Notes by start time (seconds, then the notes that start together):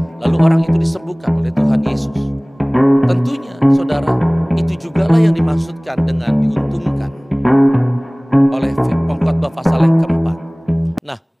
0.25 E2
0.39 E3
0.68 E2
1.27 E2
1.57 D2
1.86 C#2
2.15 C#2
2.60 C#2
2.74 C#3
3.03 B2
3.62 C#3
3.91 C#2
4.07 B1
4.21 E2
4.50 E2
4.96 E2
5.09 E3
5.39 E2
5.98 E2
6.27 D2
6.56 C#2
6.86 C#2
7.31 C#2
7.45 C#3
7.74 B2
8.33 C#3
8.62 C#2
8.78 B1
8.91 E2
9.21 E2
9.66 E2
9.80 E3
10.09 E2
10.68 E2